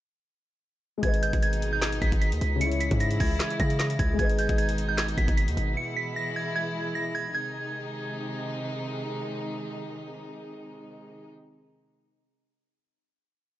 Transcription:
0.98 2.55 G#3 medium
0.98 2.57 G#4 medium
1.03 1.32 G#1 loud
1.03 2.59 B2 medium
1.03 2.59 D#3 medium
1.03 2.59 G#3 medium
1.03 2.59 D#4 medium
1.03 2.59 B4 medium
1.03 1.22 G#6 loud
1.03 kick loud
1.03 closed hi-hat medium
1.08 2.61 D#5 medium
1.14 closed hi-hat medium
1.23 1.41 G6 medium
1.23 closed hi-hat medium
1.33 1.99 G#1 loud
1.33 kick loud
1.33 closed hi-hat medium
1.42 1.71 G#6 medium
1.42 closed hi-hat medium
1.53 closed hi-hat medium
1.62 closed hi-hat medium
1.73 1.81 G6 medium
1.82 2.01 G#6 medium
1.82 snare loud
1.82 clap loud
1.82 closed hi-hat medium
1.93 closed hi-hat medium
2.02 2.12 G#1 loud
2.02 2.20 B6 medium
2.02 kick medium
2.02 closed hi-hat medium
2.12 2.33 G#1 loud
2.12 kick loud
2.12 closed hi-hat medium
2.21 2.59 B6 medium
2.21 closed hi-hat medium
2.32 2.41 D#2 loud
2.32 closed hi-hat medium
2.41 2.89 C#2 loud
2.41 closed hi-hat medium
2.56 4.13 C#3 medium
2.56 4.12 G#3 medium
2.61 4.17 C#3 medium
2.61 4.17 E3 medium
2.61 5.74 G#3 medium
2.61 4.17 E4 medium
2.61 2.80 C#7 medium
2.61 closed hi-hat medium
2.66 4.19 C#5 medium
2.72 closed hi-hat medium
2.81 2.99 B6 medium
2.81 closed hi-hat medium
2.91 3.19 G#2 loud
2.91 kick loud
2.91 closed hi-hat medium
3.00 3.19 A#6 medium
3.00 closed hi-hat medium
3.11 closed hi-hat medium
3.20 3.39 C#2 loud
3.20 3.57 G#6 medium
3.20 kick medium
3.20 open hi-hat medium
3.40 snare loud
3.40 clap loud
3.40 closed hi-hat medium
3.50 closed hi-hat medium
3.60 3.98 C#3 loud
3.60 3.78 A#6 medium
3.60 kick medium
3.60 closed hi-hat medium
3.70 closed hi-hat medium
3.79 3.98 A#6 medium
3.79 snare loud
3.79 clap medium
3.79 closed hi-hat medium
3.90 closed hi-hat medium
3.99 4.18 C#2 loud
3.99 4.18 G#6 medium
3.99 kick medium
3.99 closed hi-hat medium
4.14 5.71 G#3 medium
4.14 5.73 G#4 medium
4.19 4.48 G#1 loud
4.19 7.32 B2 medium
4.19 5.75 D#3 medium
4.19 5.75 D#4 medium
4.19 5.75 B4 medium
4.19 4.38 G#6 loud
4.19 kick loud
4.19 closed hi-hat medium
4.24 5.76 D#5 medium
4.29 closed hi-hat medium
4.39 4.57 G6 medium
4.39 closed hi-hat medium
4.49 5.15 G#1 loud
4.49 kick loud
4.49 closed hi-hat medium
4.58 4.87 G#6 medium
4.58 closed hi-hat medium
4.69 closed hi-hat medium
4.78 closed hi-hat medium
4.89 4.97 G6 medium
4.98 5.16 G#6 medium
4.98 snare loud
4.98 clap loud
4.98 closed hi-hat medium
5.09 closed hi-hat medium
5.18 5.28 G#1 loud
5.18 5.36 B6 medium
5.18 kick medium
5.18 closed hi-hat medium
5.28 5.49 G#1 loud
5.28 kick loud
5.28 closed hi-hat medium
5.37 5.74 B6 medium
5.37 closed hi-hat medium
5.48 5.56 D#2 loud
5.48 closed hi-hat medium
5.57 5.76 G#1 loud
5.57 closed hi-hat medium
5.77 7.33 E3 medium
5.77 7.33 G#3 medium
5.77 7.33 E4 medium
5.77 5.96 C#7 medium
5.96 6.15 B6 medium
6.16 6.35 A#6 medium
6.36 6.54 G#6 medium
6.56 6.93 G#6 medium
6.95 7.14 A#6 medium
7.15 7.33 G#6 medium
7.35 11.27 C3 medium
7.35 11.27 D#3 medium
7.35 11.27 G#3 medium
7.35 11.27 D#4 medium
7.35 8.49 G#6 medium

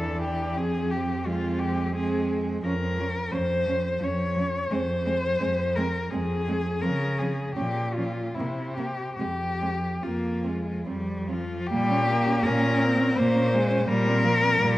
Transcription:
0.00 0.59 E2 soft
0.00 0.57 E3 soft
0.00 0.58 D4 soft
0.00 0.21 A4 medium
0.22 0.59 G4 medium
0.56 2.64 F2 medium
0.56 1.27 F3 soft
0.56 1.25 C4 medium
0.56 0.92 G#4 medium
0.91 1.28 G4 medium
1.25 1.93 G#3 soft
1.25 1.94 C4 medium
1.25 1.61 F4 medium
1.59 1.94 G4 medium
1.94 2.61 G#3 medium
1.94 2.62 C4 medium
1.94 2.29 G#4 medium
2.62 3.25 F2 medium
2.62 2.70 F3 medium
2.62 2.73 C#4 medium
2.62 3.34 A#4 medium
2.97 3.05 F3 soft
2.97 3.08 C#4 soft
3.30 3.94 F2 medium
3.30 3.38 F3 soft
3.30 3.40 C#4 medium
3.30 4.05 C5 medium
3.66 3.74 F3 soft
3.66 3.77 C#4 medium
4.00 4.63 F2 medium
4.00 4.08 F3 medium
4.00 4.11 C#4 soft
4.00 4.75 C#5 medium
4.35 4.43 F3 soft
4.39 4.47 C#4 soft
4.71 5.33 F2 medium
4.71 4.79 G#3 medium
4.71 4.80 C4 medium
4.71 5.78 C5 medium
5.06 5.14 G#3 soft
5.06 5.14 C4 soft
5.40 6.04 F2 medium
5.40 5.49 G#3 soft
5.40 5.48 C4 soft
5.76 5.85 G#3 soft
5.76 5.86 C4 medium
5.76 6.12 A#4 medium
6.11 6.75 F2 medium
6.11 6.21 G#3 soft
6.11 6.20 C4 medium
6.11 6.83 G#4 medium
6.48 6.56 G#3 soft
6.48 6.56 C4 soft
6.81 7.48 C#3 medium
6.81 6.92 F3 medium
6.81 6.89 C4 medium
6.81 7.20 A#4 medium
7.18 7.28 F3 soft
7.18 7.26 C4 soft
7.18 7.54 G#4 medium
7.55 8.27 A#2 medium
7.55 7.64 C#4 soft
7.55 7.96 G4 medium
7.59 7.67 F3 soft
7.94 8.06 F3 soft
7.94 8.05 C#4 soft
7.94 8.36 F4 medium
8.35 9.10 C3 medium
8.35 8.43 C4 soft
8.35 8.76 E4 medium
8.40 8.48 A#3 soft
8.75 8.86 A#3 soft
8.75 8.84 C4 soft
8.75 9.15 G4 medium
9.16 9.28 G#3 soft
9.16 9.27 C4 soft
9.16 10.05 G4 medium
9.21 9.95 F2 soft
9.61 9.69 G#3 soft
9.61 9.70 C4 soft
10.01 10.78 F2 soft
10.01 10.48 A#3 soft
10.01 10.09 C4 soft
10.01 10.87 F4 medium
10.44 10.86 G#3 soft
10.44 10.52 C4 soft
10.86 11.62 F2 medium
10.86 11.32 G3 medium
10.86 10.94 C4 soft
11.28 11.70 F3 soft
11.28 11.36 C4 soft
11.28 11.68 F4 medium
11.67 11.92 A#3 medium
11.67 12.45 G4 loud
11.71 12.37 A#2 medium
11.71 12.06 G3 medium
11.90 12.09 C#4 medium
12.07 12.28 A#3 medium
12.07 12.48 A#3 medium
12.27 12.45 C#4 medium
12.44 13.09 A#2 medium
12.44 12.66 A#3 medium
12.44 12.85 C#4 medium
12.44 13.19 A#4 loud
12.64 12.83 C#4 medium
12.81 13.00 A#3 medium
12.81 13.20 C4 medium
12.99 13.16 C#4 medium
13.17 13.81 A#2 medium
13.17 13.38 A#3 medium
13.17 13.56 A#3 medium
13.17 13.89 C5 loud
13.36 13.53 C#4 medium
13.52 13.88 G#3 medium
13.52 13.71 A#3 medium
13.70 13.87 C#4 medium
13.87 14.52 A#2 medium
13.87 14.25 G3 medium
13.87 14.08 A#3 medium
13.87 14.78 A#4 loud
14.07 14.26 C4 medium
14.24 14.62 F3 medium
14.24 14.44 A#3 medium
14.43 14.58 C4 medium
14.59 14.78 A#2 medium
14.59 14.78 G3 medium
14.59 14.77 A#3 medium

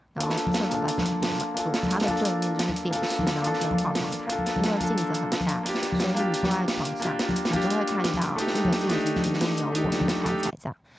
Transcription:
0.18 0.68 A#3 medium
0.18 0.69 D4 medium
0.18 0.70 F4 medium
0.18 kick loud
0.18 closed hi-hat medium
0.23 0.71 A4 medium
0.30 snare soft
0.37 kick medium
0.37 snare soft
0.37 closed hi-hat medium
0.47 high conga medium
0.54 snare medium
0.54 closed hi-hat medium
0.63 closed hi-hat soft
0.69 1.53 A#3 medium
0.69 1.54 D4 medium
0.69 1.56 F4 medium
0.69 closed hi-hat medium
0.74 1.56 A4 medium
0.88 closed hi-hat medium
0.98 snare soft
0.98 high conga medium
1.06 kick loud
1.06 closed hi-hat medium
1.23 snare loud
1.23 closed hi-hat medium
1.23 open hi-hat medium
1.40 closed hi-hat medium
1.54 2.04 A#3 medium
1.54 2.06 D4 medium
1.54 2.07 F4 medium
1.54 kick loud
1.54 closed hi-hat medium
1.60 2.08 A4 medium
1.74 snare medium
1.74 closed hi-hat medium
1.83 closed hi-hat soft
1.83 high conga medium
1.90 closed hi-hat medium
2.00 snare medium
2.00 closed hi-hat medium
2.05 2.89 A#3 medium
2.05 2.91 D4 medium
2.05 2.92 F4 medium
2.05 closed hi-hat medium
2.05 closed hi-hat soft
2.05 high conga medium
2.11 2.93 A4 medium
2.17 closed hi-hat medium
2.25 closed hi-hat medium
2.42 closed hi-hat medium
2.59 snare loud
2.59 closed hi-hat medium
2.68 kick medium
2.68 closed hi-hat soft
2.68 high conga medium
2.76 closed hi-hat medium
2.91 3.40 A#3 medium
2.91 3.42 D4 medium
2.91 3.43 F4 medium
2.91 kick loud
2.91 closed hi-hat medium
2.96 3.44 A4 medium
3.02 snare soft
3.10 kick medium
3.10 snare soft
3.10 closed hi-hat medium
3.19 high conga medium
3.27 snare loud
3.27 closed hi-hat medium
3.37 closed hi-hat soft
3.42 4.25 A#3 medium
3.42 4.27 D4 medium
3.42 4.28 F4 medium
3.42 closed hi-hat medium
3.47 4.29 A4 medium
3.53 snare soft
3.61 closed hi-hat medium
3.71 high conga medium
3.78 kick loud
3.78 closed hi-hat medium
3.95 snare loud
3.95 closed hi-hat medium
3.95 open hi-hat medium
4.12 closed hi-hat medium
4.27 4.77 A#3 medium
4.27 4.78 D4 medium
4.27 4.79 F4 medium
4.27 kick loud
4.27 closed hi-hat medium
4.32 4.80 A4 medium
4.39 high conga medium
4.46 snare soft
4.46 closed hi-hat medium
4.56 high conga medium
4.64 snare loud
4.64 closed hi-hat medium
4.78 5.62 A#3 medium
4.78 5.64 D4 medium
4.78 5.65 F4 medium
4.78 kick medium
4.78 closed hi-hat medium
4.78 high conga medium
4.84 5.65 A4 medium
4.98 closed hi-hat medium
5.14 closed hi-hat medium
5.32 snare loud
5.32 closed hi-hat medium
5.41 kick loud
5.41 closed hi-hat soft
5.41 high conga medium
5.49 closed hi-hat medium
5.63 6.13 A#3 medium
5.63 6.15 D4 medium
5.63 6.16 F4 medium
5.63 kick loud
5.63 closed hi-hat medium
5.69 6.17 G4 medium
5.74 snare soft
5.83 kick medium
5.83 snare soft
5.83 closed hi-hat medium
5.92 high conga medium
6.00 snare loud
6.00 closed hi-hat medium
6.09 closed hi-hat soft
6.14 6.98 A#3 medium
6.14 7.00 D4 medium
6.14 7.01 F4 medium
6.14 closed hi-hat medium
6.20 7.02 G4 medium
6.34 closed hi-hat medium
6.43 snare soft
6.43 high conga medium
6.51 kick medium
6.51 closed hi-hat medium
6.68 snare loud
6.68 closed hi-hat medium
6.68 open hi-hat medium
6.85 closed hi-hat medium
7.00 7.49 A#3 medium
7.00 7.51 D4 medium
7.00 7.52 F4 medium
7.00 kick loud
7.00 closed hi-hat medium
7.05 7.53 G4 medium
7.19 snare loud
7.19 closed hi-hat medium
7.29 closed hi-hat soft
7.29 high conga medium
7.36 closed hi-hat medium
7.45 snare loud
7.45 closed hi-hat medium
7.51 8.35 A#3 medium
7.51 8.36 D4 medium
7.51 8.37 F4 medium
7.51 closed hi-hat soft
7.51 closed hi-hat medium
7.51 high conga medium
7.56 8.38 G4 medium
7.63 closed hi-hat medium
7.70 closed hi-hat medium
7.88 closed hi-hat medium
8.04 snare loud
8.04 closed hi-hat medium
8.14 kick medium
8.14 closed hi-hat soft
8.14 high conga medium
8.22 closed hi-hat medium
8.36 8.86 A3 medium
8.36 8.87 D4 medium
8.36 8.88 D#4 medium
8.36 kick loud
8.36 closed hi-hat medium
8.41 8.89 G4 medium
8.47 snare medium
8.55 kick medium
8.55 snare soft
8.55 closed hi-hat medium
8.65 high conga medium
8.73 snare loud
8.73 closed hi-hat medium
8.81 closed hi-hat soft
8.87 9.71 A3 medium
8.87 9.73 D4 medium
8.87 9.74 D#4 medium
8.87 snare loud
8.87 closed hi-hat medium
8.93 9.75 G4 medium
8.99 closed hi-hat soft
9.06 closed hi-hat medium
9.15 snare soft
9.15 high conga medium
9.24 kick medium
9.24 closed hi-hat medium
9.33 snare soft
9.41 snare loud
9.41 closed hi-hat medium
9.41 open hi-hat medium
9.57 closed hi-hat medium
9.72 10.22 A3 medium
9.72 10.24 D4 medium
9.72 10.25 D#4 medium
9.72 kick loud
9.72 closed hi-hat medium
9.78 10.26 G4 medium
9.84 high conga medium
9.92 snare soft
9.92 closed hi-hat medium
10.01 high conga medium
10.08 snare loud
10.08 closed hi-hat medium
10.24 10.51 A3 medium
10.24 10.51 D4 medium
10.24 10.51 D#4 medium
10.24 kick medium
10.24 closed hi-hat medium
10.24 high conga medium
10.29 10.51 G4 medium
10.43 closed hi-hat medium
10.43 swell medium

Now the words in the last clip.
然后厕所在旁边嘛，坐它的对面就是电视，然后跟化妆台。因为镜子很大，所以你坐在床上，你就会看到那个镜子里面有我跟菜菜这样。